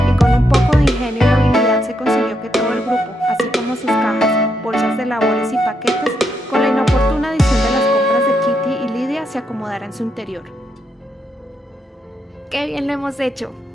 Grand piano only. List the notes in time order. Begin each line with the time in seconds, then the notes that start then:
1.20 B3 D4 F#4 B4
1.54 A3 C#4 E4 A4
2.06 A3 C#4 E4 A4
2.54 A3 C#4 E4 A4
3.87 A3 C#4 E4 A4
4.21 A3 D4 F#4 A4
4.73 A3 D4 F#4 A4
5.21 A3 D4 F#4 A4
6.54 A3 D4 F#4 A4
6.87 A3 C#4 F#4 A4
7.39 A3 C#4 F#4 A4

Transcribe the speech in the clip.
y con un poco de ingenio y habilidad se consiguió que todo el grupo, así como sus cajas, bolsas de labores y paquetes, con la inoportuna adición de las compras de Kitty y Lidia, se acomodara en su interior. ¡Qué bien lo hemos hecho!